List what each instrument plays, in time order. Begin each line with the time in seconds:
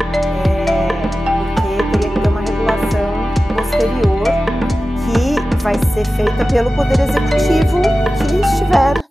Already playing: sub bass E1, string section E3 G3 D4, tine electric piano D4
0.00 cross-stick
0.14 marimba D5, closed hi-hat
0.23 closed hi-hat
0.45 tine electric piano E4, kick
0.67 marimba E5, closed hi-hat
0.90 cross-stick
1.04 low bongo
1.12 closed hi-hat
1.26 marimba G5
1.57 marimba A5, kick, closed hi-hat, low bongo
1.79 tine electric piano D4, cross-stick
1.94 kick, closed hi-hat, low bongo
1.98 tine electric piano F#4, closed hi-hat
2.11 tine electric piano G4
2.16 low bongo
2.24 kick
2.46 closed hi-hat
2.69 cross-stick
2.83 low bongo
2.91 kick, closed hi-hat
3.36 kick, closed hi-hat
3.50 low bongo
3.58 cross-stick
3.72 marimba D5, closed hi-hat
3.80 closed hi-hat
4.04 kick
4.25 marimba E5, closed hi-hat
4.47 tine electric piano B3, cross-stick
4.62 low bongo
4.70 kick, closed hi-hat
5.15 kick, closed hi-hat, low bongo
5.37 cross-stick
5.52 kick, closed hi-hat, low bongo
5.60 closed hi-hat
5.74 closed hi-hat, low bongo
5.81 sub bass G1, string section B2 A3 F#5, kick
6.05 closed hi-hat
6.27 cross-stick
6.41 low bongo
6.49 kick, closed hi-hat
6.94 kick, closed hi-hat
7.09 low bongo
7.17 tine electric piano D4, cross-stick
7.31 marimba D5, closed hi-hat
7.37 tine electric piano F#4, closed hi-hat
7.51 tine electric piano G4
7.62 kick
7.84 marimba E5, closed hi-hat
8.06 cross-stick
8.20 low bongo
8.29 closed hi-hat
8.43 marimba G5
8.52 tine electric piano E4
8.72 tine electric piano G4, marimba A5, kick, closed hi-hat, low bongo
8.85 tine electric piano A4
8.96 cross-stick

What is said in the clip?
É, porque teria que ter uma regulação posterior que vai ser feita pelo Poder Executivo que estiver,